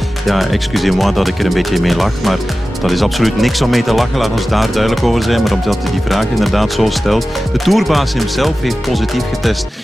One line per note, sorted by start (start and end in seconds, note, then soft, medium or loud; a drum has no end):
0.00 0.48 G#1 medium
0.00 1.96 F#3 medium
0.00 1.96 C#4 medium
0.00 1.98 F#4 medium
0.00 0.16 G#4 medium
0.00 1.96 A#4 medium
0.00 kick loud
0.00 shaker medium
0.17 clap medium
0.17 shaker soft
0.27 0.40 G#4 loud
0.27 shaker medium
0.41 0.50 F#4 loud
0.41 clap medium
0.41 shaker soft
0.51 0.72 G#1 medium
0.51 0.65 D#5 medium
0.51 kick loud
0.51 shaker medium
0.66 mid tom medium
0.66 shaker soft
0.76 0.97 D#1 loud
0.76 0.86 G#4 medium
0.76 clap medium
0.76 shaker medium
0.91 0.97 G#4 medium
0.91 shaker soft
1.01 1.47 D#2 medium
1.01 1.41 F#4 loud
1.01 1.15 G#5 medium
1.01 kick loud
1.01 clap medium
1.01 shaker soft
1.16 1.21 D#5 medium
1.16 shaker soft
1.26 clap medium
1.26 mid tom medium
1.26 shaker medium
1.41 1.46 D#4 medium
1.41 shaker soft
1.51 1.62 G#1 medium
1.51 1.64 G#4 medium
1.51 shaker soft
1.65 1.97 G#1 medium
1.65 1.75 G#4 medium
1.65 clap medium
1.65 shaker soft
1.76 1.83 G#4 medium
1.76 shaker medium
1.90 2.00 D#5 medium
1.90 clap medium
1.90 mid tom loud
1.90 shaker soft
2.00 2.46 G#1 loud
2.00 5.93 G#3 medium
2.00 5.93 B3 medium
2.00 3.22 B3 loud
2.00 3.22 C#4 medium
2.00 5.93 D#4 medium
2.00 3.22 F#4 medium
2.00 2.14 G#4 medium
2.00 3.96 A#4 medium
2.00 3.22 A#4 loud
2.00 kick loud
2.00 clap loud
2.00 crash loud
2.00 shaker medium
2.16 shaker soft
2.25 2.38 G#4 loud
2.25 clap medium
2.25 shaker medium
2.40 2.49 F#4 loud
2.40 shaker soft
2.50 2.70 G#1 medium
2.50 2.63 D#5 medium
2.50 kick loud
2.50 clap loud
2.50 shaker medium
2.65 mid tom medium
2.65 shaker soft
2.75 3.34 D#1 loud
2.75 shaker loud
2.89 clap medium
2.89 shaker soft
2.99 3.13 G#5 medium
2.99 kick loud
2.99 shaker medium
3.14 3.20 D#5 medium
3.14 clap loud
3.14 shaker soft
3.24 3.96 B3 medium
3.24 3.96 C#4 medium
3.24 3.96 F#4 medium
3.24 3.96 A#4 medium
3.24 shaker medium
3.39 3.47 F#1 loud
3.39 3.45 B4 loud
3.39 3.48 C#5 loud
3.39 shaker soft
3.49 3.58 B4 medium
3.49 kick loud
3.49 clap loud
3.49 shaker medium
3.64 3.73 F#5 loud
3.64 shaker soft
3.74 clap medium
3.74 shaker medium
3.88 4.45 G#1 medium
3.88 3.98 G#4 medium
3.88 shaker soft
3.98 5.20 B3 loud
3.98 5.20 C#4 medium
3.98 5.20 F#4 medium
3.98 9.69 G#4 medium
3.98 4.13 G#4 medium
3.98 5.20 A#4 loud
3.98 kick loud
3.98 clap loud
3.98 shaker medium
4.14 shaker soft
4.23 4.37 G#4 loud
4.23 shaker medium
4.38 4.47 F#4 loud
4.38 clap medium
4.38 shaker soft
4.48 4.69 G#1 medium
4.48 4.61 D#5 medium
4.48 kick loud
4.48 shaker medium
4.63 clap loud
4.63 mid tom medium
4.63 shaker soft
4.73 4.94 D#1 loud
4.73 shaker medium
4.87 4.94 C#5 medium
4.87 shaker soft
4.97 5.44 D#2 medium
4.97 5.07 C#5 medium
4.97 5.12 G#5 medium
4.97 kick loud
4.97 clap loud
4.97 shaker medium
5.12 5.18 D#5 medium
5.12 shaker soft
5.22 5.95 B3 medium
5.22 5.95 C#4 medium
5.22 5.95 F#4 medium
5.22 5.95 A#4 medium
5.22 5.72 F#5 medium
5.22 clap medium
5.22 mid tom loud
5.22 shaker loud
5.37 5.46 C#5 loud
5.37 shaker soft
5.47 5.94 B1 loud
5.47 kick loud
5.47 clap loud
5.47 shaker medium
5.62 5.71 F#5 loud
5.62 shaker soft
5.73 shaker loud
5.87 5.96 G#4 medium
5.87 clap medium
5.87 mid tom medium
5.87 shaker soft
5.97 6.43 G#1 loud
5.97 9.69 F#3 medium
5.97 9.69 C#4 medium
5.97 7.19 D#4 medium
5.97 6.11 G#4 medium
5.97 7.19 G#4 medium
5.97 9.69 A#4 medium
5.97 7.19 A#4 loud
5.97 kick loud
5.97 shaker medium
6.12 clap medium
6.12 shaker soft
6.22 6.35 G#4 loud
6.22 shaker loud
6.37 6.46 F#4 loud
6.37 shaker soft
6.46 6.67 G#1 medium
6.46 6.60 D#5 medium
6.46 kick loud
6.46 clap loud
6.46 shaker medium
6.61 mid tom medium
6.61 shaker soft
6.71 7.31 D#1 loud
6.71 clap medium
6.71 shaker medium
6.87 shaker soft
6.96 7.10 G#5 medium
6.96 kick loud
6.96 clap loud
6.96 shaker medium
7.11 7.16 D#5 medium
7.11 shaker soft
7.21 7.93 D#4 medium
7.21 7.93 G#4 medium
7.21 7.93 A#4 medium
7.21 shaker loud
7.36 7.44 F#1 loud
7.36 7.42 A#4 medium
7.36 7.45 C#5 loud
7.36 clap medium
7.36 shaker soft
7.46 7.55 A#4 medium
7.46 kick loud
7.46 shaker medium
7.60 7.70 F#5 loud
7.60 clap loud
7.60 shaker soft
7.71 shaker loud
7.85 8.42 G#1 medium
7.85 7.94 G#4 medium
7.85 shaker soft
7.95 9.17 D#4 loud
7.95 9.17 G#4 medium
7.95 9.17 A#4 loud
7.95 kick loud
7.95 clap loud
7.95 shaker medium
8.11 shaker soft
8.20 8.33 G#4 loud
8.20 clap medium
8.20 shaker medium
8.35 8.44 F#4 loud
8.35 shaker soft
8.45 8.66 G#1 medium
8.45 8.58 D#5 medium
8.45 kick loud
8.45 clap medium
8.45 shaker medium
8.60 mid tom medium
8.60 shaker soft
8.69 8.90 D#1 loud
8.69 8.79 G#4 medium
8.69 shaker loud
8.84 8.91 G#4 medium
8.84 clap medium
8.84 shaker soft
8.94 9.34 F#4 medium
8.94 9.09 G#5 medium
8.94 kick loud
8.94 shaker medium
9.09 9.15 D#5 medium
9.09 clap medium
9.09 shaker soft
9.19 9.66 F#1 medium
9.19 9.69 D#4 medium
9.19 9.69 G#4 medium
9.19 9.69 A#4 medium
9.19 9.33 D#5 medium
9.19 mid tom medium
9.19 shaker medium
9.34 9.43 D#5 medium
9.34 shaker soft
9.44 kick loud
9.44 clap medium
9.44 shaker medium
9.59 9.68 F#4 medium
9.59 shaker soft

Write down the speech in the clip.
ja, excusez-moi dat ik er een beetje mee lach, maar dat is absoluut niks om mee te lachen. Laat ons daar duidelijk over zijn, maar omdat hij die vraag inderdaad zo stelt. De tourbaas himself heeft positief getest,